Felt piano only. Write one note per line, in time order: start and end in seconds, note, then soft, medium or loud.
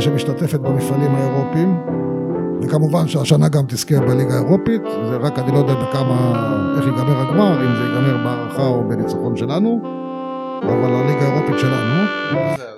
0.00 0.61 C#3 medium
0.00 0.62 C#4 medium
0.00 0.63 D#4 medium
0.00 0.64 F4 medium
0.00 0.64 C5 medium
0.64 1.85 C3 medium
0.64 1.84 E3 medium
0.64 1.86 D4 medium
0.68 1.86 G4 medium
0.68 1.87 B4 medium
1.87 2.31 C3 medium
1.87 2.30 E3 medium
1.87 2.31 D4 medium
1.92 2.32 G4 medium
1.92 2.33 B4 medium
2.29 3.90 F3 medium
2.29 3.91 C4 medium
2.29 3.91 D4 medium
2.33 3.92 G4 medium
2.33 3.93 A4 medium
3.95 5.38 G3 loud
3.95 5.38 D4 loud
3.95 5.39 F4 medium
4.00 5.40 A4 loud
4.00 5.41 B4 loud
5.47 5.64 G3 medium
5.47 5.65 D4 medium
5.47 5.65 F4 medium
5.51 5.66 A4 medium
5.51 5.67 B4 medium
6.04 6.47 D3 medium
6.04 6.48 D4 medium
6.04 6.49 E4 medium
6.08 6.48 F4 medium
6.08 6.50 C5 medium
6.45 7.27 C#3 medium
6.45 7.27 C#4 medium
6.45 7.28 D#4 medium
6.50 7.29 F4 medium
6.50 7.30 C5 medium
7.29 8.50 E3 medium
7.29 8.51 C4 medium
7.29 8.52 D4 medium
7.33 8.52 G4 medium
7.33 8.53 B4 loud
8.55 8.98 E3 medium
8.55 8.97 C4 medium
8.55 8.99 D4 medium
8.59 9.00 G4 medium
8.59 9.01 C5 medium
8.97 10.57 F3 medium
8.97 10.58 C4 medium
8.97 10.59 D4 medium
9.02 10.60 G4 medium
9.02 10.60 A4 medium
10.63 11.27 G3 medium
10.63 11.28 D4 medium
10.63 11.29 F4 medium
10.67 11.29 A4 medium
10.67 11.30 B4 loud
11.31 12.31 G3 medium
11.31 12.30 D4 medium
11.31 12.33 F4 medium
11.36 12.34 A4 medium
11.36 12.34 B4 medium
12.30 12.56 D3 medium
12.30 12.56 D4 medium
12.30 12.56 E4 medium
12.35 12.56 F3 medium
12.35 12.56 C5 medium